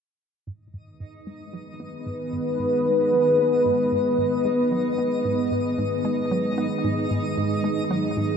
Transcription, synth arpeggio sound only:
0.47 G#2
0.74 G#2
1.00 G#2
1.27 G#3
1.53 F#3
1.80 B3
2.06 G#2
2.33 G#2
2.59 G#2
2.86 G#3
3.13 F#3
3.39 B3
3.66 G#2
3.92 G#2
4.19 G#2
4.45 G#3
4.72 F#3
4.98 B3
5.25 G#2
5.52 G#2
5.78 G#2
6.05 G#3
6.31 F#3
6.58 B3
6.84 G#2
7.11 G#2
7.37 G#2
7.64 G#3
7.91 F#3
8.17 G#2

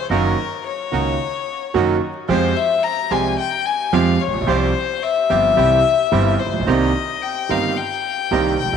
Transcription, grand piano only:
0.10 F#2 D#3 F#3 A#3 C#4 F#4
0.92 C#2 C#3 D#3 A#3 C#4 F#4
1.74 F#2 D#3 F#3 A#3 C#4 F#4
2.29 F2 F3 G#3 C4 G4
3.11 C2 C3 F3 G#3 C4 G4
3.93 F2 F3 G#3 C4 G4
4.27 A1
4.34 A#1
4.41 B1
4.47 C2 C3 F3 G3 C4 G4
5.30 G1 G2 F3 G3 C4 G4
5.56 C2 C3 E3 G3 C4 G4
6.11 G1 G2 E3 G3 C4 G4
6.47 A1
6.54 A#1
6.61 B1
6.67 C2 C3 D#3 A#3 C4 G4
7.49 G1 G2 D#3 A#3 C4 G4
8.31 C2 C3 D#3 A#3 C4 G4
8.66 A#1
8.73 B1

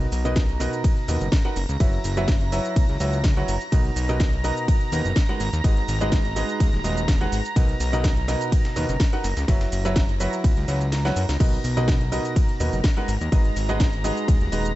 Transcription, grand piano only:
Already playing: B2 D#4 F#4 A#4 B4 D#5
0.25 B2 D#4 F#4 A#4 B4 D#5
0.60 B2 D#4 F#4 A#4 B4 D#5
1.08 B2 D#4 F#4 A#4 B4 D#5
1.45 D#4 F#4 A#4 B4 F#5
1.80 F#3 E4 F#4 B4 C#5 E5
2.17 F#3 E4 F#4 B4 C#5 E5
2.52 F#3 E4 F#4 B4 C#5 E5
3.00 F#3 E4 F#4 B4 C#5 E5
3.37 F#3 E4 F#4 B4 C#5 F#5
3.72 B2 D#4 F#4 A#4 B4 D#5
4.09 B2 D#4 F#4 A#4 B4 D#5
4.44 B2 D#4 F#4 A#4 B4 D#5
4.92 B2 D#4 F#4 A#4 B4 D#5
5.29 G#3 D#4 F#4 A#4 B4 F#5
5.64 G#3 D#4 F#4 G#4 B4 D#5
6.01 G#3 D#4 F#4 G#4 B4 D#5
6.36 G#3 D#4 F#4 G#4 B4 D#5
6.84 G#3 D#4 F#4 G#4 B4 D#5
7.21 G#3 D#4 F#4 G#4 B4 F#5
7.56 B2 D#4 F#4 A#4 B4 D#5
7.93 B2 D#4 F#4 A#4 B4 D#5
8.28 B2 D#4 F#4 A#4 B4 D#5
8.76 B2 D#4 F#4 A#4 B4 D#5
9.13 D#4 F#4 A#4 B4 F#5
9.48 F#3 E4 F#4 B4 C#5 E5
9.85 F#3 E4 F#4 B4 C#5 E5
10.20 F#3 E4 F#4 B4 C#5 E5
10.68 F#3 E4 F#4 B4 C#5 E5
11.05 F#3 E4 F#4 B4 C#5 F#5
11.40 B2 D#4 F#4 A#4 B4 D#5
11.77 B2 D#4 F#4 A#4 B4 D#5
12.12 B2 D#4 F#4 A#4 B4 D#5
12.60 B2 D#4 F#4 A#4 B4 D#5
12.97 G#3 D#4 F#4 A#4 B4 F#5
13.32 G#3 D#4 F#4 G#4 B4 D#5
13.69 G#3 D#4 F#4 G#4 B4 D#5
14.04 G#3 D#4 F#4 G#4 B4 D#5
14.52 G#3 D#4 F#4 G#4 B4 D#5

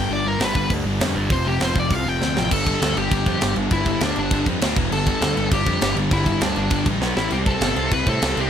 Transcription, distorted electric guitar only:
Already playing: G2 D3
0.11 G2 D3 G3
0.25 G2 D3 G3
0.41 G2 D3 G3
0.55 G2 D3 G3
0.70 G2 D3 G3
0.85 G2 D3 G3
1.00 G2 D3 G3
1.15 G2 D3 G3
1.31 F2 C3 F3
1.47 F2 C3 F3
1.62 F2 C3 F3
1.77 F2 C3 F3
1.91 F2 C3 F3
2.06 F2 C3 F3
2.21 F2 C3 F3
2.36 F2 C3 F3
2.52 G2 D3 G3
2.67 G2 D3 G3
2.82 G2 D3 G3
2.96 G2 D3 G3
3.12 G2 D3 G3
3.27 G2 D3 G3
3.42 G2 D3 G3
3.56 G2 D3 G3
3.72 G2 D3 G3
3.87 G2 D3 G3
4.03 G2 D3 G3
4.18 G2 D3 G3
4.32 G2 D3 G3
4.47 G2 D3 G3
4.62 D3 A3 D4
4.77 E2 B2 E3
4.92 G2 D3 G3
5.08 G2 D3 G3
5.22 G2 D3 G3
5.37 G2 D3 G3
5.52 G2 D3 G3
5.66 G2 D3 G3
5.81 G2 D3 G3
5.96 G2 D3 G3
6.11 G2 D3 G3
6.26 G2 D3 G3
6.41 G2 D3 G3
6.56 G2 D3 G3
6.71 G2 D3 G3
6.86 G2 D3 G3
7.00 B2 F#3 B3
7.16 A2 E3 A3
7.31 C3 G3 C4
7.46 C3 G3 C4
7.61 C3 G3 C4
7.76 C3 G3 C4
7.91 C3 G3 C4
8.06 C3 G3 C4
8.22 C3 G3 C4
8.37 C3 G3 C4

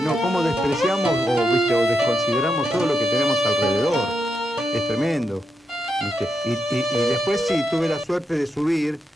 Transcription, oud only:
0.09 A#3
0.57 C#4
0.72 D4
1.05 E4
1.37 F4
2.02 D4
2.65 D4
2.71 C#4 D4
2.80 D4
3.62 C#4
3.94 A#3
4.57 D4

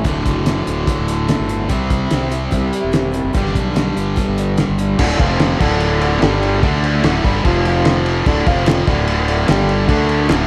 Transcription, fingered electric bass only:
0.05 D1
0.26 F#1
0.68 D1
0.99 D1
1.40 G1
1.70 C2
2.12 C2
2.52 C2
2.84 E1
3.24 F#1
3.35 G1
3.55 B1
3.97 G1
4.28 G1
4.69 G1
4.99 D1
5.19 F1
5.61 D1
6.22 G1
6.63 D2
7.04 D1
7.25 G1
7.45 F1
8.26 D1
8.47 F1
8.88 D1
9.49 G1
9.89 D2
10.30 D1

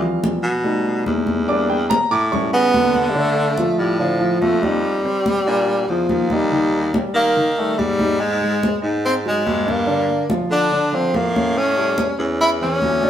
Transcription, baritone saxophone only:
Already playing: D2
0.43 B2
1.06 E2
2.11 A2
2.53 C#3
2.73 D3
3.78 A2
4.41 F2
5.46 A#2
5.88 E2
6.09 D#2
7.14 D#3
7.78 G#2
8.82 G#2
9.45 G2
10.51 D3
11.13 A2
12.18 E2
12.81 D2

